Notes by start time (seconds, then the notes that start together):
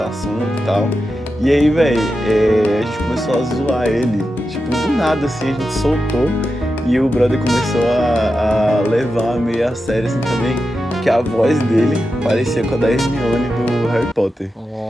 Already playing: F#2
0.05 F#3 D#4 F#4 B4, high bongo
0.23 G#2 F#3 B3 C#4 F#4, high bongo, low bongo
0.39 B2 F#3 B3 C#4 F#4 G#4 B4
0.57 D#3 G#3 B3 D#4 A#4, high bongo
0.74 D#3 G#3 B3 D#4 G#4 A#4, high bongo
0.91 D#3 G#3 B3 D#4 G#4 A#4, high bongo
1.09 D#2 B2 B3
1.26 muted steel-string acoustic guitar stroke, high bongo
1.43 D#3 D#4 G#4, high bongo
1.60 A#1 G#3 B3 D#4 A#4, high bongo, low bongo
1.77 A#2 G#3 A#3 B3 D#4 A#4
1.94 A#2 F3 G#3 A#3 D4 F4 A#4, high bongo
2.12 G#3 D4 F4 G#4, high bongo
2.30 D3 F3 G#3 D4 F4, high bongo
2.47 F2 A#2 A#3 F#4 A#4
2.64 D3 D4 F4 G#4, muted steel-string acoustic guitar stroke, high bongo
2.81 D3 D4 F4 A#4, high bongo
2.98 D#2 F3 G#3 D4 F4, high bongo, low bongo
3.16 D#3 G#3 D4 D#4 F4 F#4 D#5
3.33 D#3 A#3 D#4 F#4, high bongo
3.51 F#3 A#3 D#4 F#4 A#4, high bongo
3.68 D#3 F#3 A#3 D#4 F#4 A#4, low bongo
3.86 A#1 D#3 D#4 D#5, high bongo
4.02 muted steel-string acoustic guitar stroke, low bongo
4.20 F#3 F#4 A#4, low bongo
4.37 D#2 D#3 A#3 D#4 F#4, low bongo
4.54 D#3 A#3 D#4 F#4 D#5, low bongo
4.71 D#3 A#3 D#4 F#4 A#4 D#5, high bongo
4.88 A#3 D#4 F#4 G#4, high bongo
5.06 D#3 F#3 A#3 D#4 F#4 A#4, high bongo
5.23 A#1 D#3 D#4 F#4 D#5
5.40 F#3 F4 F#4 A#4, muted steel-string acoustic guitar stroke, high bongo
5.58 F#3 D#4 F#4 A#4, high bongo
5.75 G#1 D#3 A#3 D#4 F#4, high bongo, low bongo
5.92 D#3 A#3 D#4 F#4 G#4 D#5
6.09 D#3 G#3 B3 D#4 G#4, high bongo
6.26 G#3 B3 D#4 G#4 B4, high bongo
6.43 G#3 B3 D#4 G#4 B4, high bongo
6.61 D#2 D#3 D#4 D#5
6.78 muted steel-string acoustic guitar stroke, high bongo
6.95 A#1 G#3 G#4 B4, high bongo
7.12 G#1 G#3 B3 D#4 G#4, high bongo, low bongo
7.29 D#3 G#3 B3 D#4 G#4 D#5
7.46 D#3 G#3 C4 D#4 G#4 A#4 D#5, high bongo
7.64 G#3 C4 D#4 G#4, high bongo
7.81 G#3 C4 D#4 G#4 C5, high bongo
7.98 D#2 D#3 D#4 F#4 D#5
8.15 G#3 F4 G#4 C5, muted steel-string acoustic guitar stroke, high bongo
8.32 G#3 D#4 G#4 C5, high bongo
8.50 A#1 G#3 C4 D#4 G#4, high bongo, low bongo
8.67 D3 G#3 C4 D4 D#4 G#4 D5
8.85 D3 A#3 D4 F4, high bongo
9.01 F3 A#3 D4 F4 A#4, high bongo
9.19 D3 F3 A#3 D4 F4 A#4, high bongo
9.36 F2 D3 D4 D5
9.53 muted steel-string acoustic guitar stroke, high bongo
9.71 F3 F4 A#4, high bongo
9.87 B1 D3 A#3 D4 F4, high bongo, low bongo
10.05 C#3 A#3 C#4 D4 F4 C#5
10.22 B2 C#3 F#3 B3 C#4 F#4 A#4 C#5, high bongo
10.39 F#3 B3 C#4 F#4 G#4, high bongo
10.56 F#3 B3 C#4 F#4 B4, high bongo
10.74 F#2 C#3 C#4 F#4 C#5
10.91 F#3 F4 F#4 B4, muted steel-string acoustic guitar stroke, high bongo
11.09 F#3 D#4 F#4 B4, high bongo
11.26 G#2 F#3 B3 C#4 F#4, high bongo, low bongo
11.43 B2 F#3 B3 C#4 F#4 G#4 B4
11.59 D#3 G#3 B3 D#4 A#4, high bongo
11.77 D#3 G#3 B3 D#4 G#4 A#4, high bongo
11.94 D#3 G#3 B3 D#4 F#4 G#4 A#4, high bongo
12.12 G#2 B2 B3
12.22 G#4
12.29 B4, muted steel-string acoustic guitar stroke, high bongo
12.46 B1 D#3 D#4 G#4 A#4, high bongo
12.63 A#1 G#3 B3 D#4 G#4 A#4, high bongo, low bongo
12.80 A#2 G#3 A#3 B3 D#4 A#4
12.98 A#2 F3 G#3 A#3 D4 F4 A#4, high bongo
13.15 G#3 D4 F4 G#4, high bongo
13.32 D3 F3 G#3 D4 F4, high bongo
13.49 A#2 A#3 F#4 A#4
13.67 D3 D4 F4 G#4, muted steel-string acoustic guitar stroke, high bongo
13.84 D3 D4 F4 A#4, high bongo
14.01 D#2 F3 G#3 D4 F4, high bongo, low bongo